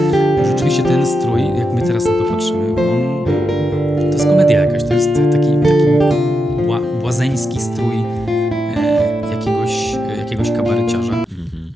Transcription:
Already playing: D3 F3 F4 A4
0.13 G4
0.37 C3 F3 G3 C4
0.62 F4
0.85 F3 G4
1.33 G2
1.57 C4
1.81 F3
2.06 A4
2.30 A3
2.54 F4
2.77 F3 C5
3.01 F4
3.25 G2 D3 G3 F4 A#4
3.49 A#4
3.72 D3
3.97 F4
4.19 D3 D5
4.67 A#2
4.91 F4
5.15 D3
5.62 F3 A4
5.87 D4
6.00 G4
6.11 C3 F4
6.58 F3
6.83 C4
7.07 C3
7.32 A#2
7.56 A2 G4
7.79 G4
8.04 C4
8.28 F4
8.51 E4
8.76 D4
8.99 A2 E4
9.23 E4
9.47 G4
9.69 C4
9.93 C4
10.17 G4
10.39 A#2 D4
10.66 F4
10.87 A#3
11.12 E4

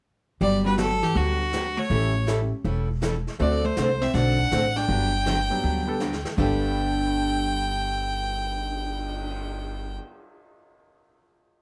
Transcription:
0.40 G1 D3 F#3 G3 B3 D4 G4 D5, brush sweep
0.64 G3 B3 D4 F#4 B4
0.78 D3 F#3 B3 D4 G4 A4, snare, hi-hat pedal
1.02 E3 G4, snare
1.14 D2 D3 F#3 G3 B3 D4 F#4 G4, brush sweep
1.53 D3 F#3 B3 D4 G4, snare, hi-hat pedal
1.77 A3 C#5
1.90 A1 E3 G3 A3 C#4 E4 G4 A4, brush sweep
2.27 E3 G3 A3 C#4 E4 G4 A4, snare, hi-hat pedal
2.65 E1 E3 G3 C#4 E4 A4, brush sweep
3.02 E3 G3 C#4 E4 A4, snare, hi-hat pedal
3.27 snare
3.39 D2 D3 A3 C4 D4 F#4 A4 D5, brush sweep
3.64 A3 C5
3.77 C2 D3 A3 C4 F#4 A4, snare, hi-hat pedal
4.02 C4 E5, snare
4.14 B1 D3 A3 C4 D4 F#4 A4 F#5, brush sweep, snare
4.39 kick
4.51 A1 D3 A3 C4 F#4 A4, snare, hi-hat pedal
4.76 D4 G5, snare
4.88 G1 D3 F#3 G3 B3 D4 F#4 G4, brush sweep
5.26 D3 F#3 B3 D4 G4, snare, hi-hat pedal
5.50 F#3 G3 B3 D4
5.63 D2 D3 F#3 B3 D4 G4, brush sweep
5.87 G3 B3 D4 A4
6.00 D3 F#3 B3 D4 G4, snare, hi-hat pedal
6.13 snare
6.25 snare
6.36 G1 G2 D3 G3 B3 D4 G4 A4 G5, kick, crash
6.63 cymbal swell

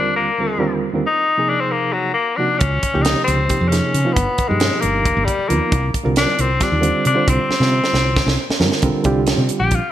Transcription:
Already playing: D#2 D3 G3 C4 D4 F4 A#4
0.16 A#3
0.39 D#2 D3 G3 C4 F4 A#4
0.59 D#2 D3 G3 C4 F4 A#4
0.93 D#2 D3 G3 C4 F4 A#4
1.07 D#4
1.38 C3 F3 A#3 D#4 G#4
1.49 D4
1.60 C4
1.71 A#3
1.93 F#3
2.14 A#3
2.36 C3 F3 A#3 D4 D#4 F#4
2.58 C#2 C#4, kick, closed hi-hat
2.83 kick, closed hi-hat
2.93 C#2 C3 F3 A#3 D#4 G4
3.02 D#4, snare, closed hi-hat
3.24 C#2 C4, closed hi-hat
3.48 C3 F3 A#3 D#4 G4, kick, closed hi-hat
3.61 F2
3.68 C3 F3 A#3 C#4 D#4, closed hi-hat
3.73 G#4, snare
3.94 C#3, closed hi-hat
4.05 C3 F3 A#3 D#4 F4
4.13 G1 B3, kick, closed hi-hat
4.38 muted fretless electric bass stroke, kick, closed hi-hat
4.48 G2 B2 F3 G#3 A#3 D#4 G4
4.60 snare, closed hi-hat
4.81 G1 A#3, closed hi-hat
5.05 kick, closed hi-hat
5.17 G1
5.25 G3, kick, closed hi-hat
5.39 muted fretless electric bass stroke
5.48 D#2 F3 A#3 B3 D#4 F4, closed hi-hat
5.72 C2, kick, closed hi-hat
5.94 kick, closed hi-hat
6.03 C2 D3 G3 C4 F4 A#4
6.16 D4, snare, closed hi-hat
6.39 C2 C4, closed hi-hat
6.59 D3 G3 C4 D4 F4 G4, kick, snare, closed hi-hat
6.72 D#2
6.81 D3 G3 C4 F4 C5, closed hi-hat
7.05 C3 D4, closed hi-hat
7.14 D3 G3 C4 F4 C5
7.28 C2 C4, kick, closed hi-hat
7.49 muted fretless electric bass stroke, snare
7.60 C3 D3 G3 C4 F4 C5, snare
7.84 snare
7.93 C2, snare
8.16 kick, snare
8.27 C2, snare
8.50 muted fretless electric bass stroke, snare
8.60 G2 D3 G3 C4 F4 A#4, snare
8.72 snare
8.82 C2 D3 G3 C4 F4 A#4, kick, closed hi-hat
9.04 C2 D3 G3 C4 F4 G4, kick, closed hi-hat
9.27 snare, closed hi-hat
9.38 C3
9.49 muted fretless electric bass stroke, closed hi-hat
9.60 A#1 G4
9.71 kick, closed hi-hat
9.75 F4

